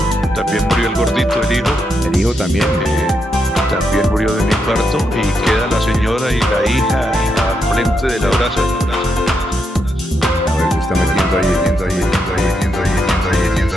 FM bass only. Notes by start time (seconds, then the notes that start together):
0.00 G1
0.59 G1
0.71 A1
0.95 B1
1.42 A1
1.66 G1
1.90 B1
2.14 C2
2.50 D2
2.61 E2
2.85 D2
3.33 C2
3.56 C2
3.81 F1
4.04 G1
4.40 A1
4.52 B1
4.76 A1
5.23 G1
5.47 G1
5.71 A1
6.30 G1
6.42 A1
6.66 C2
7.14 A1
7.37 G1
7.62 G1
7.85 F1
8.21 G1
8.33 A1
8.56 G1
9.04 F1
9.28 F1
9.52 B1
9.76 C2
10.11 D2
10.23 E2
10.47 D2
10.95 C2
11.18 C2
11.42 F1
11.66 G1
12.02 A1
12.13 B1
12.37 A1
12.85 G1
13.09 G1
13.33 A1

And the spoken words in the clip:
También murió el gordito, el hijo. El hijo también. Eh, también murió de un infarto, y queda la señora y la hija al frente de la brasa. A ver, se está metiendo ahí, metiendo ahí, metiendo ahí, metiendo ahí, metiendo ahí, metiendo